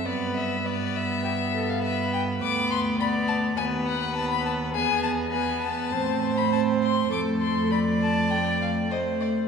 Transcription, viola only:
\new Staff \with { instrumentName = "Viola" } { \time 4/4 \key g \mixolydian \tempo 4 = 102 b4 b2. | \key f \lydian b4 b4 b4 b4 | b4 b4 c'4 c'4 | a2 a4 a4 | }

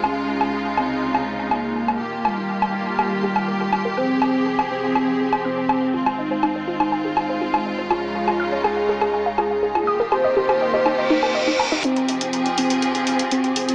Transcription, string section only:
\new Staff \with { instrumentName = "String section" } { \time 4/4 \key f \minor \tempo 4 = 122 << { <aes f'>1 | <bes g'>1 | <c' aes'>1 | <aes f'>1~ |
<aes f'>1 | <bes g'>1 | <c' aes'>1 | } \\ { <des ees'>1 | <ees f'>1 | f1 | r1 |
<des ees'>1 | <ees f'>1 | <f g'>1 | } >> }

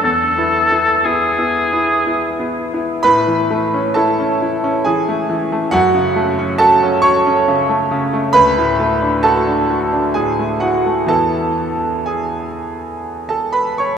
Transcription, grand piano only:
<<
  \new Staff \with { instrumentName = "Grand piano" } { \time 3/4 \key a \major \tempo 4 = 66 r2. | <b' b''>4 <a' a''>4 <gis' gis''>4 | <fis' fis''>4 <a' a''>8 <cis'' cis'''>4. | <b' b''>4 <a' a''>4 <gis' gis''>8 <fis' fis''>8 |
<a' a''>4 <gis' gis''>4~ <gis' gis''>16 <a' a''>16 <b' b''>16 <cis'' cis'''>16 | }
  \new Staff \with { instrumentName = "Grand piano" } { \time 3/4 \key a \major \tuplet 3/2 { e,8 <b e'>8 <b e'>8 <b e'>8 <b e'>8 <b e'>8 <b e'>8 <b e'>8 <b e'>8 } | a,16 e16 a16 cis'16 e'16 cis'16 e'16 cis'16 e16 a16 e16 a16 | fis,16 cis16 a16 cis'16 fis'16 cis'16 fis'16 cis'16 cis16 a16 cis16 a16 | d,16 a,16 a16 d'16 fis'16 d'16 fis'16 d'16 a,16 a16 a,16 a16 |
<e, e b e'>2. | }
>>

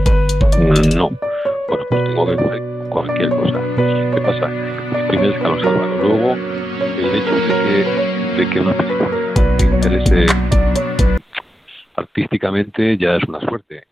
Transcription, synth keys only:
\new Staff \with { instrumentName = "Synth keys" } { \time 4/4 \key b \minor \tempo 4 = 129 r1 | <b, b fis' d''>1 | <b, b fis' d''>1 | <fis fis' ais' cis''>1 |
<fis fis' ais' cis''>1 | <b, b fis' d''>1 | }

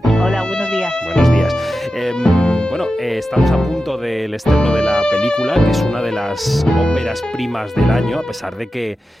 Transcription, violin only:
\new Staff \with { instrumentName = "Violin" } { \time 4/4 \key a \minor \tempo 4 = 109 e''2 d''4 c''8 b'8 | c''4 a'8 c''2 r8 | d''2 c''4 b'8 a'8 | b'4 gis'8 b'2 r8 | }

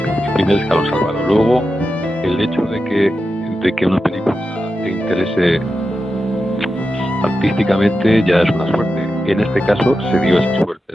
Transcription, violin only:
\new Staff \with { instrumentName = "Violin" } { \time 3/4 \key a \minor \tempo 4 = 136 f''8 a''8 g''8 a''8 b''8 e''8 | b'8 cis''8 d''8 e''8 b'4 | b'4 a'4 r4 | c''8 g''8 f''8 e''8 d''4 |
c''2~ c''8 r8 | e''8 b''8 a''8 g''8 f''4 | e''2~ e''8 r8 | \key a \dorian c''8 a''8 g''8 fis''8 e''4 | }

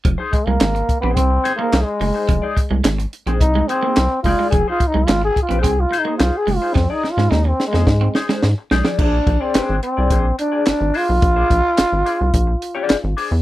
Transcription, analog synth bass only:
\new Staff \with { instrumentName = "Analog synth bass" } { \clef bass \time 4/4 \key f \dorian \tempo 4 = 108 f,,16 r8 c,16 aes,,8 r16 bes,,16 c,8 r8 c,16 r16 ges,,16 r16 | f,,16 r8 c,16 aes,,8 r16 bes,,16 c,8 r8 c,16 r16 ges,,16 r16 | f,,16 r8 c,16 aes,,8 r16 bes,,16 c,8 r8 c,16 r16 ges,,16 r16 | f,16 r8 aes,16 ees,8 r16 f,16 aes,8 r8 aes,16 r16 b,,16 r16 |
bes,,8 bes,,16 r16 aes,,16 aes,,16 r16 c,16 bes,,8 r8 aes,,16 aes,,16 r16 b,,16 | bes,,8 bes,,16 r16 aes,,16 aes,,16 r16 c,16 bes,,8 r8 aes,,16 aes,,16 r16 e,16 | }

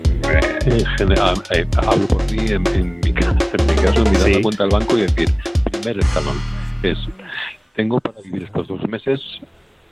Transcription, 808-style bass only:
\new Staff \with { instrumentName = "808-style bass" } { \clef bass \time 4/4 \key ees \minor \tempo 4 = 161 ees,,8. ees,,16 r8 ges,,2 r8 | ees,,8. ees,,16 r8 ges,,2 r8 | bes,,8. bes,,16 r8 des,2 r8 | r1 |
ees,,2. r4 | r1 | }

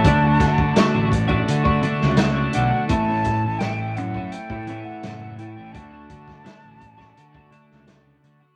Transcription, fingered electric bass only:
\new Staff \with { instrumentName = "Fingered electric bass" } { \clef bass \time 4/4 \key d \major \tempo 4 = 84 d,8 d8 r16 a,,8. d8 r16 cis,8. b,,16 r16 | a,,8 r16 a,,8. fis,8 r16 a,8 r16 fis,,8 r16 a,,16 | d,8 d8 r16 a,,8. d8 r16 cis,8. d16 r16 | }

